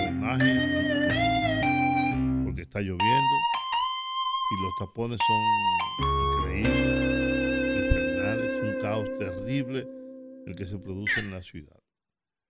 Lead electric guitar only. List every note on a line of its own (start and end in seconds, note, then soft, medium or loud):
0.41 0.90 D#5 medium
0.90 1.10 D5 medium
1.11 1.53 F5 medium
1.53 1.63 D#5 medium
1.63 2.10 G5 loud
3.00 3.50 A#5 loud
3.55 3.71 C6 loud
3.73 4.79 C6 loud
5.21 5.77 A#5 loud
5.81 6.00 C6 medium
6.03 6.40 C#6 loud
6.65 11.19 C5 medium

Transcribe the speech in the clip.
de magia, junto con porque está lloviendo y los tapones son increíbles, infernales, un caos terrible el que se produce en la ciudad.